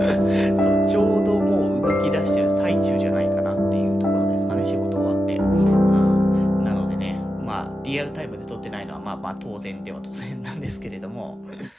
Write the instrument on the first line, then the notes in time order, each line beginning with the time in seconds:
grand piano
Already playing: C2 G2 D4 E4 C5 D5
0.18 G2 E4
0.58 D4 E5
0.99 G2 E4
1.40 D4 D5
1.83 G2 C5 D6
1.87 E6 C7
2.27 D4 D5
2.69 G2 E4
3.12 D5
3.57 G2 E4
4.04 D4 E5
4.49 G2 E4
4.96 D4 D5
5.39 C2
5.45 G2
5.52 E3
5.59 G3
5.64 A3
5.72 C4